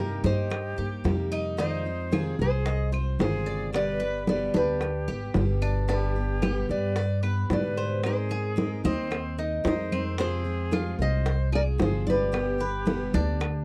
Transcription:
Already playing: G2 C3 G3 A#3 D#4 G4 A#4
0.00 G4 A#4
0.23 G2 A#3 D#4 G4 C5, high bongo, high conga
0.50 muted steel-string acoustic guitar stroke, high bongo, high conga, claves
0.76 G2 A#3 D#4 G4, high bongo, high conga
1.04 F2 C3 G3 A#3 D#4 G4, high bongo, low bongo, high conga
1.32 D#4, claves
1.57 C3 D#3 G#3 C4 D#4 F4 C5 D#5, high bongo, high conga
1.85 G#3 C4 F4, high conga
2.12 C3 D#3 G#3 C4 F4 G#4, high bongo, high conga, claves
2.39 C2 G#3 C4 F4 G#4 C5, high bongo, high conga
2.66 D#5, muted steel-string acoustic guitar stroke, high bongo, high conga
2.92 G#3 C4 F4 C5, high bongo, high conga, claves
3.19 G1 C3 D#3 G#3 C4 F4 G#4 C5, high bongo, low bongo, high conga
3.46 D5, high bongo
3.73 B2 D3 G3 B3 G4 B4 D5, high bongo, high conga, claves
4.00 G3 B3 G4 B4, high bongo, high conga
4.27 B2 D3 G3 B3 G4 B4 D5, high bongo, high conga
4.54 D2 G3 B3 D4 G4 B4, high bongo, high conga
4.81 muted steel-string acoustic guitar stroke, high bongo, high conga, claves
5.08 G#1 G3 B3 G4, high bongo, high conga
5.34 G1 B2 D3 G3 B3 G4, high bongo, low bongo, high conga
5.62 D4, claves
5.88 B2 D3 G3 B3 D4 G4 B4, high bongo, high conga
6.16 G3 B3 G4, high conga
6.42 B2 D3 G3 B3 G4, high bongo, high conga, claves
6.69 G2 G3 B3 G4 B4 D5, high bongo, high conga
6.96 D5, muted steel-string acoustic guitar stroke, high bongo, high conga
7.22 G3 B3 G4 B4, high bongo, high conga, claves
7.50 G#2 B2 D3 G3 B3 G4 B4 D5, high bongo, low bongo, high conga
7.77 C5, high bongo
8.03 G#3 C4 D#4 G#4 A#4 C5, high bongo, high conga, claves
8.29 C4 D#4 G#4 A#4, high bongo, high conga
8.56 G#3 C4 D#4 A#4, high bongo, high conga
8.84 D#2 C4 D#4 A#4 C5 D#5, high bongo, high conga
9.11 muted steel-string acoustic guitar stroke, high bongo, high conga, claves
9.38 C4 D#4 A#4, high bongo, high conga
9.64 F2 G#3 C4 D#4 A#4 C5 D#5, high bongo, low bongo, high conga
9.92 C4, high conga, claves
10.18 C3 F3 G#3 C4 F4 G#4 C5, high bongo, high conga
10.44 G#3 C4 F4, high conga
10.71 C3 F3 G#3 C4 F4, high bongo, high conga, claves
10.99 C2 G#3 C4 F4 C5 D#5, high bongo, high conga
11.26 C5, muted steel-string acoustic guitar stroke, high bongo, high conga
11.52 G#3 C4 F4 G#4 A#4 D5, high bongo, high conga, claves
11.78 G1 C3 F3 G#3 C4 F4 G#4 C5, high bongo, low bongo, high conga
12.07 G4 B4 D5, high bongo, high conga
12.32 B2 D3 G3 B3 G4, high bongo, high conga, claves
12.58 G3 B3 G4 B4, high bongo, high conga
12.85 B2 D3 G3 B3 G4, high bongo, high conga
13.13 D2 G3 B3 D4 G4, high bongo, high conga
13.40 muted steel-string acoustic guitar stroke, high bongo, high conga, claves

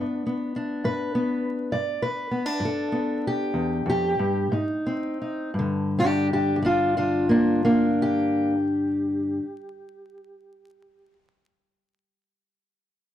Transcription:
Already playing: G2 B3 D4
0.27 B3
0.56 D4
0.84 G2 B4
1.15 B3
1.72 G2 D5
2.02 B4
2.31 B3
2.46 D4
2.60 G2
2.65 A4
2.92 B3
3.27 G4
3.54 E2
3.86 F2 G4
4.19 G2
4.52 G#2 D#4
4.86 C4
5.22 D#4
5.54 G2
5.59 D3
5.99 D4 G4
6.33 D4 G4
6.56 G4
6.62 D4 F4 D5
6.97 D4 F4
7.29 A#3 D4
7.65 A#3 D4
8.02 G4

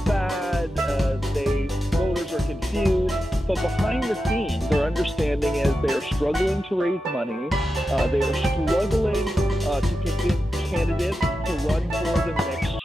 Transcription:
0.06 G1 D4 G4 B4, kick, closed hi-hat
0.29 D5, cross-stick, closed hi-hat
0.41 D4 G4 B4, closed hi-hat
0.53 kick, closed hi-hat
0.76 D2 E5, closed hi-hat
0.87 G1 D4 G4 B4, closed hi-hat
0.99 kick, closed hi-hat
1.22 D4 G4 B4, cross-stick, closed hi-hat
1.34 closed hi-hat
1.46 G1 D5, kick, closed hi-hat
1.69 G1 D4 G4 B4, closed hi-hat
1.81 closed hi-hat
1.92 E1 E4 G#4 B4, kick, closed hi-hat
2.16 cross-stick, closed hi-hat
2.28 E4 G#4 D5, closed hi-hat
2.39 kick, closed hi-hat
2.62 B1, cross-stick, closed hi-hat
2.74 E1 E4 G#4 B4, closed hi-hat
2.85 kick, closed hi-hat
3.09 E4 G#4 D5 E5, cross-stick, closed hi-hat
3.21 closed hi-hat
3.32 E1, kick, closed hi-hat
3.55 G#1 E4 G#4 D5 F#5, cross-stick, closed hi-hat
3.66 F#5, closed hi-hat
3.72 F#5
3.78 A1 E4 A4 C5 F#5, kick, closed hi-hat
3.87 F#5
3.95 F#5
4.02 F#5, cross-stick, closed hi-hat
4.10 F#5, closed hi-hat
4.15 E4 A4 C5
4.25 G5, kick, closed hi-hat
4.48 E2, closed hi-hat
4.60 A1 E4 A4 D5, closed hi-hat
4.72 A5, kick, closed hi-hat
4.95 E4 A4 B4, cross-stick, closed hi-hat
5.08 closed hi-hat
5.18 A1, kick, closed hi-hat
5.42 A1 E4 A4 B4, closed hi-hat
5.54 closed hi-hat
5.64 D2 F#4 A4 D5, kick, closed hi-hat
5.88 A5, cross-stick, closed hi-hat
6.00 F#4 A4 D5, closed hi-hat
6.11 kick, closed hi-hat
6.34 A1 F#5, cross-stick, closed hi-hat
6.47 D2 F#4 A4 D5, closed hi-hat
6.80 F#4 A4 D5
7.05 B4 D5 A5
7.29 F#4 A4 C5
7.51 D2 G4 A4 D5 B5, kick, crash
7.74 C5 A5, closed hi-hat
7.87 D2, closed hi-hat
7.98 C5 A5, kick, cross-stick, closed hi-hat
8.21 G4 A4 C5 D5 A5, closed hi-hat
8.33 G4 A4 D5, cross-stick, closed hi-hat
8.43 C5 G5, kick, closed hi-hat
8.67 A1 G4 A4 D5 E5, cross-stick, closed hi-hat
8.80 closed hi-hat
8.91 D2, kick, closed hi-hat
9.04 G4 A4 B4
9.13 A1 F#4 D5, closed hi-hat
9.26 cross-stick, closed hi-hat
9.37 G1 G4 B4 D5, kick, closed hi-hat
9.46 D5, cross-stick
9.52 D5
9.58 D5, closed hi-hat
9.66 D5
9.72 G1 D5, closed hi-hat
9.79 D5
9.83 D5, kick, cross-stick, closed hi-hat
9.94 D5
10.01 D5
10.06 G4 B4 D5, closed hi-hat
10.19 G4 B4 D5, cross-stick, closed hi-hat
10.29 kick, closed hi-hat
10.52 D2 G4 B4 D5, cross-stick, closed hi-hat
10.65 closed hi-hat
10.74 G1 D5 A5, kick, closed hi-hat
10.89 G4 B4 E5
10.99 D2, closed hi-hat
11.12 cross-stick, closed hi-hat
11.21 A1 E4 A4 C#5 E5 B5, kick, closed hi-hat
11.44 C#5 A5, closed hi-hat
11.58 A1, closed hi-hat
11.69 kick, cross-stick, closed hi-hat
11.90 E4 A4 C#5 E5 A5, closed hi-hat
12.04 E4 A4 E5, cross-stick, closed hi-hat
12.14 C#5 E5, kick, closed hi-hat
12.36 E2 E4 A4 C#5 D5 B5, cross-stick, closed hi-hat
12.51 closed hi-hat
12.62 A1, kick, closed hi-hat
12.73 E4 A4 C#5

